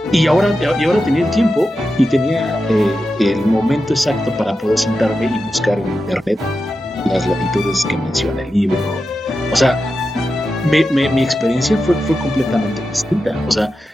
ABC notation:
X:1
M:4/4
L:1/16
Q:1/4=104
K:Amix
V:1 name="Violin section"
B2 ^d2 g2 f2 e4 =d2 e2- | e2 c4 B2 A4 e2 B2 | c2 e2 a2 z6 g2 e2 | f2 a2 d'2 z6 d2 =c2 |
d2 e2 a2 g e c4 e4 | d12- d2 z2 |]
V:2 name="String section"
[B,^DA]6 [B,DA]2 [G,EF]2 z2 [G,EF]2 z2 | [CEA]6 [CEA]6 [CEA]2 z2 | [B,CA]6 [B,CA]2 [DEG]2 z2 [DEG]2 z2 | [B,DA]6 [B,DA]2 [=CEB]2 z2 [CEB]2 z2 |
[B,EG]6 [B,EG]2 [A,CG]2 z2 [A,CG]2 z2 | [A,DF]6 [A,DF]6 [A,DF]2 z2 |]
V:3 name="Upright piano" clef=bass
[B,,,B,,^D,A,B,F]6 [F,,,F,,D,A,B,F]2 [E,,E,G,B,F]2 z2 [B,,,B,,E,G,B,F]2 z/2 F,,,/2 G,,,/2 ^G,,,/2 | [A,,,A,,E,A,CA]6 [E,,,E,,E,A,CA]6 [A,,,A,,E,A,CA]2 z2 | [A,,,A,,E,B,CA]6 [E,,,E,,E,B,CA]2 [G,,,G,,E,B,DG]2 z2 [G,,,G,,E,B,DG]2 z/2 ^G,,,/2 A,,,/2 _B,,,/2 | [B,,,B,,F,B,DA]6 [F,,,F,,F,B,DA]2 [=C,,=C,E,B,=CG]2 z2 [G,,,G,,E,B,CG]2 z2 |
[B,,,B,,E,B,DG]6 [B,,,B,,E,B,DG]2 [A,,,A,,E,A,CG]2 z2 [E,,,E,,E,A,CG]2 z2 | [D,,D,F,A,DA]6 [A,,,A,,F,A,DA]6 [D,,D,F,A,DA]2 z2 |]
V:4 name="Double bass" clef=bass
B,,,6 F,,,2 E,,2 z2 B,,,2 G,,,2 | A,,,6 E,,,6 A,,,2 z2 | A,,,6 E,,,2 G,,,2 z2 G,,,2 A,,,2 | B,,,6 F,,,2 =C,,2 z2 G,,,2 z2 |
B,,,6 B,,,2 A,,,2 z2 E,,,2 z2 | D,,6 A,,,6 D,,2 z2 |]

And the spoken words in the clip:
Y ahora, y ahora tenía el tiempo y tenía eh, el momento exacto para poder sentarme y buscar en internet las latitudes que menciona el libro. O sea, mi experiencia fue, fue completamente distinta. O sea,